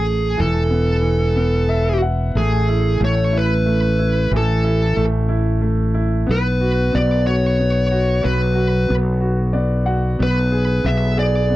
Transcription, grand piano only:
0, 0, Header, 1, 2, 480
1, 0, Start_track
1, 0, Key_signature, 3, "major"
1, 0, Tempo, 653595
1, 287, Time_signature, 6, 3, 24, 8
1, 8485, End_track
2, 0, Start_track
2, 0, Title_t, "Grand piano"
2, 0, Program_c, 0, 0
2, 0, Control_c, 0, 64, 127
2, 0, Note_on_c, 0, 57, 52
2, 258, Note_off_c, 0, 57, 0
2, 274, Note_on_c, 0, 52, 62
2, 298, Control_c, 0, 64, 0
2, 448, Control_c, 0, 64, 127
2, 516, Note_on_c, 0, 59, 53
2, 733, Note_off_c, 0, 52, 0
2, 744, Note_on_c, 0, 52, 53
2, 986, Note_off_c, 0, 59, 0
2, 997, Note_on_c, 0, 59, 57
2, 1241, Note_on_c, 0, 76, 71
2, 1468, Note_off_c, 0, 76, 0
2, 1485, Note_on_c, 0, 78, 68
2, 1689, Note_off_c, 0, 52, 0
2, 1702, Note_off_c, 0, 59, 0
2, 1711, Note_off_c, 0, 78, 0
2, 1731, Note_on_c, 0, 57, 64
2, 1739, Control_c, 0, 64, 0
2, 1854, Control_c, 0, 64, 127
2, 1972, Note_on_c, 0, 64, 55
2, 2193, Note_off_c, 0, 57, 0
2, 2204, Note_on_c, 0, 57, 58
2, 2431, Note_off_c, 0, 64, 0
2, 2442, Note_on_c, 0, 64, 54
2, 2674, Note_off_c, 0, 57, 0
2, 2685, Note_on_c, 0, 57, 51
2, 2917, Note_off_c, 0, 64, 0
2, 2928, Note_on_c, 0, 64, 54
2, 3175, Note_on_c, 0, 52, 67
2, 3396, Note_off_c, 0, 64, 0
2, 3407, Note_on_c, 0, 64, 55
2, 3620, Note_off_c, 0, 57, 0
2, 3646, Note_on_c, 0, 57, 64
2, 3872, Note_off_c, 0, 64, 0
2, 3883, Note_on_c, 0, 64, 56
2, 4113, Note_off_c, 0, 57, 0
2, 4124, Note_on_c, 0, 57, 57
2, 4354, Note_off_c, 0, 64, 0
2, 4365, Note_on_c, 0, 64, 61
2, 4584, Note_off_c, 0, 52, 0
2, 4594, Note_off_c, 0, 57, 0
2, 4601, Note_off_c, 0, 64, 0
2, 4602, Note_on_c, 0, 59, 64
2, 4620, Control_c, 0, 64, 0
2, 4732, Control_c, 0, 64, 127
2, 4851, Note_on_c, 0, 66, 56
2, 5074, Note_off_c, 0, 59, 0
2, 5085, Note_on_c, 0, 59, 58
2, 5321, Note_off_c, 0, 66, 0
2, 5332, Note_on_c, 0, 66, 58
2, 5568, Note_off_c, 0, 59, 0
2, 5579, Note_on_c, 0, 59, 50
2, 5800, Note_off_c, 0, 66, 0
2, 5811, Note_on_c, 0, 66, 57
2, 6044, Note_on_c, 0, 54, 68
2, 6267, Note_off_c, 0, 66, 0
2, 6278, Note_on_c, 0, 66, 55
2, 6504, Note_off_c, 0, 59, 0
2, 6525, Note_on_c, 0, 59, 52
2, 6748, Note_off_c, 0, 66, 0
2, 6759, Note_on_c, 0, 66, 56
2, 6992, Note_off_c, 0, 59, 0
2, 7000, Note_on_c, 0, 74, 64
2, 7003, Note_on_c, 0, 59, 48
2, 7226, Note_off_c, 0, 74, 0
2, 7228, Note_off_c, 0, 66, 0
2, 7239, Note_on_c, 0, 66, 59
2, 7240, Note_on_c, 0, 78, 66
2, 7454, Note_off_c, 0, 54, 0
2, 7466, Note_off_c, 0, 78, 0
2, 7470, Note_off_c, 0, 59, 0
2, 7475, Note_off_c, 0, 66, 0
2, 7485, Note_on_c, 0, 59, 61
2, 7497, Control_c, 0, 64, 0
2, 7636, Control_c, 0, 64, 127
2, 7725, Note_on_c, 0, 68, 54
2, 7952, Note_off_c, 0, 59, 0
2, 7963, Note_on_c, 0, 59, 59
2, 8193, Note_off_c, 0, 68, 0
2, 8204, Note_on_c, 0, 68, 57
2, 8434, Note_off_c, 0, 59, 0
2, 8445, Note_on_c, 0, 59, 50
2, 8485, Note_off_c, 0, 59, 0
2, 8485, Note_off_c, 0, 68, 0
2, 8485, End_track
0, 0, End_of_file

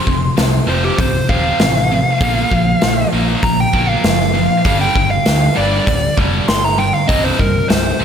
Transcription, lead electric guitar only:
0, 0, Header, 1, 2, 480
1, 0, Start_track
1, 0, Tempo, 609756
1, 1738, Time_signature, 4, 2, 24, 8
1, 6334, End_track
2, 0, Start_track
2, 0, Title_t, "Lead electric guitar"
2, 0, Program_c, 0, 29
2, 0, Note_on_c, 0, 84, 84
2, 274, Note_off_c, 0, 84, 0
2, 541, Note_on_c, 0, 72, 86
2, 656, Note_off_c, 0, 72, 0
2, 662, Note_on_c, 0, 67, 85
2, 776, Note_off_c, 0, 67, 0
2, 780, Note_on_c, 0, 72, 76
2, 1012, Note_off_c, 0, 72, 0
2, 1019, Note_on_c, 0, 77, 90
2, 2427, Note_off_c, 0, 77, 0
2, 2702, Note_on_c, 0, 82, 86
2, 2817, Note_off_c, 0, 82, 0
2, 2837, Note_on_c, 0, 79, 80
2, 3061, Note_off_c, 0, 79, 0
2, 3061, Note_on_c, 0, 77, 77
2, 3758, Note_off_c, 0, 77, 0
2, 3790, Note_on_c, 0, 79, 78
2, 4017, Note_off_c, 0, 79, 0
2, 4021, Note_on_c, 0, 77, 89
2, 4369, Note_off_c, 0, 77, 0
2, 4386, Note_on_c, 0, 74, 84
2, 4848, Note_off_c, 0, 74, 0
2, 5104, Note_on_c, 0, 84, 92
2, 5230, Note_off_c, 0, 84, 0
2, 5230, Note_on_c, 0, 82, 75
2, 5341, Note_off_c, 0, 82, 0
2, 5341, Note_on_c, 0, 79, 79
2, 5456, Note_off_c, 0, 79, 0
2, 5463, Note_on_c, 0, 77, 81
2, 5571, Note_off_c, 0, 77, 0
2, 5571, Note_on_c, 0, 75, 87
2, 5700, Note_off_c, 0, 75, 0
2, 5700, Note_on_c, 0, 72, 86
2, 5816, Note_off_c, 0, 72, 0
2, 5819, Note_on_c, 0, 70, 78
2, 6048, Note_on_c, 0, 72, 90
2, 6052, Note_off_c, 0, 70, 0
2, 6286, Note_off_c, 0, 72, 0
2, 6334, End_track
0, 0, End_of_file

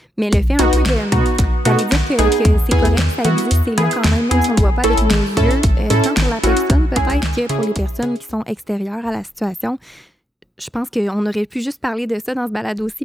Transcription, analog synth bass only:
0, 0, Header, 1, 2, 480
1, 0, Start_track
1, 0, Tempo, 530973
1, 295, Time_signature, 4, 2, 24, 8
1, 9757, End_track
2, 0, Start_track
2, 0, Title_t, "Analog synth bass"
2, 0, Program_c, 0, 38
2, 295, Note_on_c, 0, 35, 107
2, 386, Note_off_c, 0, 35, 0
2, 536, Note_on_c, 0, 35, 98
2, 626, Note_off_c, 0, 35, 0
2, 656, Note_on_c, 0, 35, 92
2, 747, Note_off_c, 0, 35, 0
2, 775, Note_on_c, 0, 35, 103
2, 866, Note_off_c, 0, 35, 0
2, 1014, Note_on_c, 0, 47, 103
2, 1105, Note_off_c, 0, 47, 0
2, 1256, Note_on_c, 0, 35, 98
2, 1346, Note_off_c, 0, 35, 0
2, 1495, Note_on_c, 0, 47, 96
2, 1586, Note_off_c, 0, 47, 0
2, 1735, Note_on_c, 0, 35, 100
2, 1826, Note_off_c, 0, 35, 0
2, 1975, Note_on_c, 0, 35, 99
2, 2066, Note_off_c, 0, 35, 0
2, 2215, Note_on_c, 0, 40, 112
2, 2306, Note_off_c, 0, 40, 0
2, 2455, Note_on_c, 0, 40, 100
2, 2546, Note_off_c, 0, 40, 0
2, 2575, Note_on_c, 0, 40, 94
2, 2666, Note_off_c, 0, 40, 0
2, 2695, Note_on_c, 0, 40, 98
2, 2786, Note_off_c, 0, 40, 0
2, 2934, Note_on_c, 0, 52, 107
2, 3026, Note_off_c, 0, 52, 0
2, 3175, Note_on_c, 0, 40, 98
2, 3266, Note_off_c, 0, 40, 0
2, 3415, Note_on_c, 0, 52, 103
2, 3506, Note_off_c, 0, 52, 0
2, 3656, Note_on_c, 0, 40, 98
2, 3746, Note_off_c, 0, 40, 0
2, 3895, Note_on_c, 0, 40, 95
2, 3986, Note_off_c, 0, 40, 0
2, 4135, Note_on_c, 0, 33, 107
2, 4226, Note_off_c, 0, 33, 0
2, 4376, Note_on_c, 0, 33, 92
2, 4466, Note_off_c, 0, 33, 0
2, 4496, Note_on_c, 0, 33, 94
2, 4586, Note_off_c, 0, 33, 0
2, 4615, Note_on_c, 0, 33, 107
2, 4706, Note_off_c, 0, 33, 0
2, 4854, Note_on_c, 0, 45, 101
2, 4945, Note_off_c, 0, 45, 0
2, 5096, Note_on_c, 0, 33, 98
2, 5187, Note_off_c, 0, 33, 0
2, 5336, Note_on_c, 0, 45, 104
2, 5427, Note_off_c, 0, 45, 0
2, 5576, Note_on_c, 0, 33, 100
2, 5666, Note_off_c, 0, 33, 0
2, 5814, Note_on_c, 0, 33, 95
2, 5905, Note_off_c, 0, 33, 0
2, 6055, Note_on_c, 0, 37, 109
2, 6146, Note_off_c, 0, 37, 0
2, 6295, Note_on_c, 0, 37, 102
2, 6386, Note_off_c, 0, 37, 0
2, 6415, Note_on_c, 0, 37, 103
2, 6506, Note_off_c, 0, 37, 0
2, 6535, Note_on_c, 0, 37, 104
2, 6626, Note_off_c, 0, 37, 0
2, 6774, Note_on_c, 0, 49, 93
2, 6865, Note_off_c, 0, 49, 0
2, 7015, Note_on_c, 0, 37, 97
2, 7106, Note_off_c, 0, 37, 0
2, 7253, Note_on_c, 0, 49, 106
2, 7345, Note_off_c, 0, 49, 0
2, 7494, Note_on_c, 0, 37, 101
2, 7585, Note_off_c, 0, 37, 0
2, 7733, Note_on_c, 0, 37, 99
2, 7825, Note_off_c, 0, 37, 0
2, 9757, End_track
0, 0, End_of_file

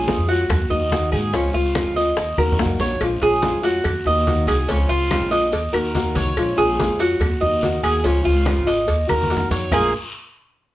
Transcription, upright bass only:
0, 0, Header, 1, 2, 480
1, 0, Start_track
1, 0, Key_signature, -5, "minor"
1, 0, Tempo, 419287
1, 1527, Time_signature, 4, 2, 24, 8
1, 12295, End_track
2, 0, Start_track
2, 0, Title_t, "Upright bass"
2, 0, Program_c, 0, 32
2, 0, Note_on_c, 0, 34, 100
2, 187, Note_off_c, 0, 34, 0
2, 206, Note_on_c, 0, 41, 80
2, 548, Note_off_c, 0, 41, 0
2, 564, Note_on_c, 0, 39, 102
2, 793, Note_off_c, 0, 39, 0
2, 798, Note_on_c, 0, 39, 112
2, 1258, Note_off_c, 0, 39, 0
2, 1287, Note_on_c, 0, 44, 98
2, 1515, Note_off_c, 0, 44, 0
2, 1523, Note_on_c, 0, 37, 97
2, 1753, Note_off_c, 0, 37, 0
2, 1761, Note_on_c, 0, 37, 88
2, 2106, Note_off_c, 0, 37, 0
2, 2119, Note_on_c, 0, 38, 76
2, 2465, Note_off_c, 0, 38, 0
2, 2485, Note_on_c, 0, 39, 88
2, 2714, Note_off_c, 0, 39, 0
2, 2721, Note_on_c, 0, 39, 105
2, 2952, Note_off_c, 0, 39, 0
2, 2960, Note_on_c, 0, 36, 81
2, 3179, Note_off_c, 0, 36, 0
2, 3199, Note_on_c, 0, 34, 92
2, 3419, Note_off_c, 0, 34, 0
2, 3443, Note_on_c, 0, 34, 104
2, 3673, Note_off_c, 0, 34, 0
2, 3683, Note_on_c, 0, 34, 87
2, 4027, Note_off_c, 0, 34, 0
2, 4049, Note_on_c, 0, 41, 74
2, 4390, Note_off_c, 0, 41, 0
2, 4405, Note_on_c, 0, 39, 86
2, 4634, Note_off_c, 0, 39, 0
2, 4643, Note_on_c, 0, 39, 115
2, 5101, Note_off_c, 0, 39, 0
2, 5115, Note_on_c, 0, 36, 101
2, 5349, Note_off_c, 0, 36, 0
2, 5364, Note_on_c, 0, 37, 113
2, 5594, Note_off_c, 0, 37, 0
2, 5607, Note_on_c, 0, 37, 93
2, 5950, Note_off_c, 0, 37, 0
2, 5966, Note_on_c, 0, 34, 78
2, 6310, Note_off_c, 0, 34, 0
2, 6330, Note_on_c, 0, 39, 95
2, 6554, Note_off_c, 0, 39, 0
2, 6561, Note_on_c, 0, 39, 101
2, 7021, Note_off_c, 0, 39, 0
2, 7047, Note_on_c, 0, 36, 95
2, 7277, Note_off_c, 0, 36, 0
2, 7292, Note_on_c, 0, 34, 98
2, 7519, Note_off_c, 0, 34, 0
2, 7533, Note_on_c, 0, 34, 106
2, 7874, Note_off_c, 0, 34, 0
2, 7880, Note_on_c, 0, 41, 82
2, 8227, Note_off_c, 0, 41, 0
2, 8236, Note_on_c, 0, 39, 89
2, 8471, Note_off_c, 0, 39, 0
2, 8488, Note_on_c, 0, 39, 108
2, 8946, Note_off_c, 0, 39, 0
2, 8964, Note_on_c, 0, 39, 100
2, 9196, Note_off_c, 0, 39, 0
2, 9212, Note_on_c, 0, 37, 102
2, 9440, Note_off_c, 0, 37, 0
2, 9451, Note_on_c, 0, 37, 104
2, 9793, Note_off_c, 0, 37, 0
2, 9807, Note_on_c, 0, 32, 85
2, 10151, Note_off_c, 0, 32, 0
2, 10169, Note_on_c, 0, 39, 83
2, 10398, Note_off_c, 0, 39, 0
2, 10417, Note_on_c, 0, 39, 97
2, 10870, Note_off_c, 0, 39, 0
2, 10883, Note_on_c, 0, 41, 96
2, 11111, Note_off_c, 0, 41, 0
2, 11118, Note_on_c, 0, 34, 92
2, 11347, Note_off_c, 0, 34, 0
2, 12295, End_track
0, 0, End_of_file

